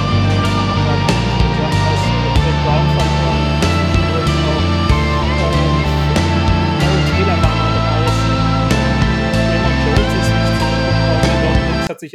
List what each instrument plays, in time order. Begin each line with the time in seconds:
Already playing: overdriven electric guitar G2 D3 F3 G3 A#3 D4, distorted electric guitar D3 F3 D4, analog synth pad A#3 G5 D6, clean electric guitar C5, lead electric guitar D5
0.12 fingered electric bass G1, distorted electric guitar F3, overdriven electric guitar F3, lead electric guitar D5
0.29 snare
0.44 fingered electric bass G1, overdriven electric guitar G2 D3 G3 A#3 D4, clean electric guitar A#4, crash
0.75 fingered electric bass G1, overdriven electric guitar G2 D3 G3 A#3 D4, lead electric guitar A#4
1.08 fingered electric bass A#1, overdriven electric guitar G2 D3 G3 A#3 D4, distorted electric guitar F3, clean electric guitar A5, snare, crash
1.40 distorted electric guitar D3, overdriven electric guitar F3, clean electric guitar G4, kick
1.71 fingered electric bass G1, overdriven electric guitar G2 D3 G3 A#3 D4, distorted electric guitar F3, clean electric guitar A#4, lead electric guitar A#4, crash
2.03 fingered electric bass A#1, overdriven electric guitar G2 D3 G3 A#3 D4, clean electric guitar C5
2.36 fingered electric bass D2, overdriven electric guitar D3 F3 A3 D4, clean electric guitar A4, lead electric guitar A4, analog synth pad D5 E6, kick, crash
2.67 fingered electric bass D2, distorted electric guitar F3, overdriven electric guitar F3
2.99 fingered electric bass D2, overdriven electric guitar D3 F3 A3 D4 E4, clean electric guitar G4, lead electric guitar A4, crash
3.32 fingered electric bass D2, overdriven electric guitar D3 F3 A3 D4
3.62 fingered electric bass F2, overdriven electric guitar D3 F3 A3 D4 E4, clean electric guitar E4, lead electric guitar E5, snare, crash
3.94 distorted electric guitar D3, overdriven electric guitar F3, clean electric guitar E4, kick
4.25 fingered electric bass D2, overdriven electric guitar D3 F3 A3 D4 E4, clean electric guitar G4, lead electric guitar D5, crash
4.58 fingered electric bass F2, overdriven electric guitar D3 F3 A3 D4, distorted electric guitar E4, clean electric guitar A4
4.89 fingered electric bass D2, overdriven electric guitar D3 F3 A3 D4, clean electric guitar A4, lead electric guitar C5, kick, crash
5.20 fingered electric bass D2, overdriven electric guitar F3, distorted electric guitar F3, lead electric guitar C5
5.37 snare
5.52 fingered electric bass D2, overdriven electric guitar D3 F3 A3 D4 E4, clean electric guitar G4, crash
5.84 fingered electric bass D2, overdriven electric guitar D3 F3 A3 D4, lead electric guitar A4
6.16 fingered electric bass F2, overdriven electric guitar D3 F3 A3 D4 E4, clean electric guitar E4, snare, crash
6.48 distorted electric guitar D3, overdriven electric guitar F3, clean electric guitar E4, kick
6.79 fingered electric bass D2, overdriven electric guitar D3 F3 A3 D4 E4, clean electric guitar G4, lead electric guitar F5, crash
7.12 fingered electric bass F2, overdriven electric guitar D3 F3 A3 D4, distorted electric guitar E4, clean electric guitar A4, lead electric guitar E5
7.44 fingered electric bass A1, overdriven electric guitar A2 E3 A3 C4 E4, clean electric guitar C5, analog synth pad C5 E5, kick, crash
7.75 fingered electric bass A1, distorted electric guitar A3, overdriven electric guitar A3
8.07 fingered electric bass A1, overdriven electric guitar A2 E3 A3 C4 E4, clean electric guitar A#5, crash
8.38 fingered electric bass A1, overdriven electric guitar A2 E3 A3 C4 E4
8.70 fingered electric bass C2, overdriven electric guitar A2 E3 A3 C4 E4, clean electric guitar A4, lead electric guitar A5, snare, crash
9.02 distorted electric guitar E3, overdriven electric guitar A3, clean electric guitar G4, lead electric guitar A5, kick
9.33 fingered electric bass A1, overdriven electric guitar A2 E3 A3 C4 E4, clean electric guitar A4, lead electric guitar A5, crash
9.64 fingered electric bass C2, overdriven electric guitar A2 E3 A3 C4 E4, clean electric guitar A4
9.96 fingered electric bass A1, overdriven electric guitar A2 E3 A3 C4 E4, clean electric guitar C5, lead electric guitar G5, kick, crash
10.27 fingered electric bass A1, distorted electric guitar A3, overdriven electric guitar A3
10.44 snare
10.59 fingered electric bass A1, overdriven electric guitar A2 E3 A3 C4 E4, clean electric guitar A#5, crash
10.91 fingered electric bass A1, overdriven electric guitar A2 E3 A3 C4 E4
11.21 fingered electric bass C2, overdriven electric guitar A2 E3 A3 C4 E4, clean electric guitar A4, lead electric guitar A5, snare, crash
11.55 distorted electric guitar E3, overdriven electric guitar A3, clean electric guitar G4, kick
11.74 lead electric guitar G5